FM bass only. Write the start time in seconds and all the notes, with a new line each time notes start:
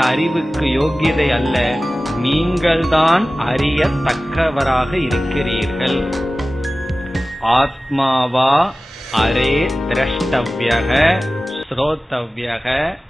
0.54 C2
1.05 C#2
2.06 G#1
2.32 G#1
3.59 C#2
3.84 C#3
4.60 F1
5.11 F#1
6.13 C#2
6.39 C#2
9.18 G#1
10.71 C2
10.97 G#2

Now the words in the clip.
அறிவுக்கு யோகியதை அல்ல. நீங்கள்தான் அறியத்தக்கவராக இருக்கிறீர்கள். ஆத்மாவா அரே திரஷ்டவ்யக ஸ்ரோத்தவ்யக